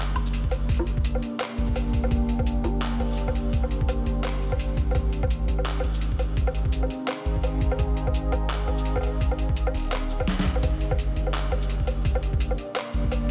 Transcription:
Already playing: G1 A#3 D4 G4 D5
0.16 G1, closed hi-hat, low woodblock
0.26 shaker
0.33 closed hi-hat
0.44 kick
0.51 closed hi-hat, low woodblock
0.69 kick, closed hi-hat
0.72 closed hi-hat
0.74 closed hi-hat
0.77 closed hi-hat, low woodblock
0.87 closed hi-hat
0.97 kick
1.05 closed hi-hat, shaker
1.15 low woodblock
1.23 closed hi-hat
1.40 clap, closed hi-hat, low woodblock
1.58 G1, closed hi-hat
1.68 kick
1.76 closed hi-hat, low woodblock
1.93 kick, closed hi-hat
2.04 low woodblock
2.11 G1, kick, closed hi-hat
2.26 C5, closed hi-hat
2.39 kick, low woodblock
2.46 closed hi-hat, shaker
2.64 G1, closed hi-hat, low woodblock
2.82 clap, closed hi-hat, shaker
3.00 G1, closed hi-hat, low woodblock
3.10 shaker
3.12 shaker
3.14 shaker
3.16 closed hi-hat, shaker
3.28 kick, low woodblock
3.35 closed hi-hat
3.53 kick, closed hi-hat
3.63 low woodblock
3.71 closed hi-hat
3.81 kick
3.89 closed hi-hat, low woodblock, shaker
4.06 G1, closed hi-hat
4.24 clap, closed hi-hat, low woodblock
4.42 closed hi-hat
4.52 kick, low woodblock
4.59 closed hi-hat
4.77 G#1, kick, closed hi-hat
4.91 C4, closed hi-hat, low woodblock
4.95 G#1, kick, low woodblock
5.07 D#4
5.13 closed hi-hat
5.23 G#4, kick, low woodblock
5.30 closed hi-hat, shaker
5.44 D#5
5.48 G#1, closed hi-hat
5.59 low woodblock
5.66 clap, closed hi-hat, shaker
5.80 G#1, closed hi-hat, low woodblock
5.94 shaker
6.01 closed hi-hat
6.12 kick
6.19 closed hi-hat, low woodblock
6.37 kick, closed hi-hat
6.47 low woodblock
6.55 closed hi-hat
6.65 kick
6.72 closed hi-hat, shaker
6.83 low woodblock
6.90 closed hi-hat
7.08 clap, closed hi-hat, low woodblock
7.26 G#1, closed hi-hat
7.36 kick
7.43 closed hi-hat, low woodblock
7.61 kick, closed hi-hat
7.72 low woodblock
7.79 G#1, kick, closed hi-hat
7.97 closed hi-hat
8.07 kick, low woodblock
8.14 closed hi-hat, shaker
8.32 G#1, closed hi-hat, low woodblock
8.50 clap, closed hi-hat, shaker
8.68 G#1, closed hi-hat, low woodblock
8.78 shaker
8.85 closed hi-hat
8.96 kick, low woodblock
8.97 low woodblock
9.01 closed hi-hat, low woodblock
9.03 low woodblock
9.07 low woodblock
9.09 low woodblock
9.21 kick, closed hi-hat
9.31 low woodblock
9.39 closed hi-hat
9.49 kick
9.56 closed hi-hat, shaker
9.67 low woodblock
9.74 D#1, closed hi-hat
9.77 closed hi-hat
9.80 closed hi-hat
9.82 closed hi-hat
9.85 closed hi-hat
9.87 closed hi-hat
9.88 closed hi-hat
9.90 clap, closed hi-hat
9.92 closed hi-hat, low woodblock
10.10 shaker
10.20 kick, low woodblock
10.28 snare, closed hi-hat
10.39 snare
10.45 G#1, kick, closed hi-hat
10.56 low woodblock
10.63 G1 A#3, kick, closed hi-hat, low woodblock
10.71 D4 D5
10.81 closed hi-hat
10.86 G4
10.91 kick, low woodblock
10.99 closed hi-hat, shaker
11.16 G1, closed hi-hat
11.27 low woodblock
11.34 clap, closed hi-hat, shaker
11.52 G1, closed hi-hat, low woodblock
11.62 shaker
11.70 closed hi-hat
11.80 kick
11.87 closed hi-hat, low woodblock
12.05 kick, closed hi-hat
12.15 low woodblock
12.23 closed hi-hat
12.33 kick
12.40 closed hi-hat, shaker
12.51 low woodblock
12.58 closed hi-hat
12.76 clap, closed hi-hat, low woodblock
12.94 G1, closed hi-hat
13.04 kick
13.12 closed hi-hat, low woodblock

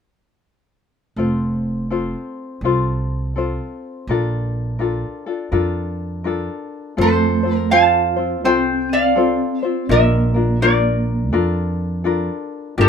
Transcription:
1.16 F1 C4 F4 A4 C5
1.90 C4 F4 A4 C5
2.61 C2 C4 F4 A4 C5
3.36 C4 F4 A4 C5
4.07 A#1 D4 F4 A4 A#4
4.79 D4 F4 A4 A#4
5.26 D4 F4 A4
5.52 F2 D4 F4 A4 A#4
6.24 D4 F4 A4 A#4
6.97 F2 A3 C4 F4 A4 C5
7.01 A4 C5
7.43 C4 F4 C5
7.56 A#4
7.70 C4 F4 A4 C5 F5 A5
8.16 C4 F4 C5
8.44 C2 C4 F4 A4 C5 G5
8.89 C4 D5 F5
9.16 C4 F4 A4 C5
9.60 F4 C5 E5
9.65 C4
9.89 A#1 A#3 D4 F4 A#4 E5
10.34 D4 F4 A#4
10.61 A#3 D4 F4 A#4 D5
11.33 F2 D4 F4 A4 A#4
12.04 D4 F4 A4 A#4
12.78 G1 G3 D4 F4 G4 A#4

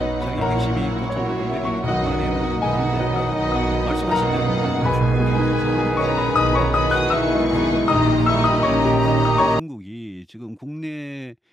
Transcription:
Already playing: B1 F#2 B2 F#3 B3 D#4 F#4 B4 F#5 B5
0.00 F#3 D#4 B4 D#5
0.20 B3 F#4 D#5 B5
0.37 A#1 E3 A#3 E4 A#4 C#5 F#5
0.41 A#2 E4 A#4 F#5 A#5
0.56 A#2 F#3 C#4 F#4 A#4
0.74 E3 F#3 E4 A#4 C#5
0.91 F#3 C#4 E4 F#4 A#4
1.10 A#1 E3 F#3 E4 A#4 C#5
1.14 A#2 F#4 C#5 F#5
1.28 F#3 C#4 F#4 A#4
1.46 E3 E4 A#4 C#5 E5
1.65 F#3 C#4 F#4 A#4 C#6
1.83 B1 D#3 F#3 D#4 B4 D#5
1.87 B1 B2 F#4 D#5 F#5
2.02 F#2 F#3 B3 F#4 F#5
2.21 D#3 F#3 D#4 B4 D#5
2.39 F#3 B3 D#4 F#4 F#5
2.58 B1 B2 D#3 G#3 D#4 B4 D#5 E5 G#5
2.64 G#4
2.77 F#3 B3 F#4 F#5
2.94 D#3 F#3 D#4 D#5
2.99 F#4 B4 D#5 F#5
3.16 F#3 B3 F#4 F#5 D#6
3.32 B1 B2 D#3 D#4 B4 D#5
3.52 F#3 B3 F#4 F#5 D#6
3.69 D#3 D#4 D#5
3.73 B4 D#5
3.89 F#3 B3 D#4 F#4 F#5
4.08 B1 B2 D#3 F#3 A#3 D#4 B4 D#5 F#5 A#5
4.13 A#4 F#5
4.25 F#2 F#3 B3 F#4 F#5
4.44 D#3 F#3 D#4 B4 D#5
4.63 F#2 F#3 B3 F#4 F#5
4.81 B1 B3 G#4 B4 G#5
4.85 B2 B4 G#5 B5
5.01 B2
5.19 D#3 G#3 D#4 G#4 B4
5.38 D#4
5.58 B1 B2 B4
5.78 G#4
5.96 D#3 C#4 D#4 G#4 B4 C#5 D#5 A#5 C#6
6.18 B5
6.35 B1 B2 D#4 D#5 B5 D#6
6.53 C#4 C#5 A#5 B5 C#6
6.71 D#3 D#4 G#4 B4 D#5 D#6
6.75 D#4 B5
6.91 F#4 B4 F#5 D#6 F#6
7.10 B1 B2 D#4 E5 C#6 E6
7.16 E4
7.35 G#3
7.47 D#3 D#4 G#4 B4
7.52 B2
7.73 G#3
7.86 A#1 A#2 D#3 D#4 G4 D#5 A#5 D#6
7.91 A#1 A#5
8.11 A#2
8.26 D#3 D#4 E4 G4 D#5 E5 C#6 E6
8.30 G3
8.44 D#4 D#5 B5 D#6
8.52 D#4
8.63 A#1 A#2 C#4 C#5 A#5 C#6
8.67 D#5
8.85 G4
9.01 D#3 D#4 G4 D#5
9.05 D#5
9.25 D#6
9.38 A#1 A#2 C#4 C#5 A#5 C#6
9.45 D#5

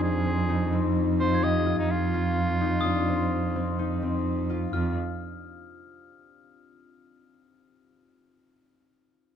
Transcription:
Already playing: F2 C4 D4 F4 G4
0.03 G#4
0.26 C4
0.49 D#4
0.72 C4
1.20 F4 C5
1.34 G#6
1.43 G4 D#5
1.66 F4
1.79 D#4
1.91 F4
2.14 F4
2.61 D#4
2.81 D#6
2.85 D4
3.08 C4
3.56 C4
3.79 D#4
4.02 C4
4.50 F4
4.73 F2 F4 F6

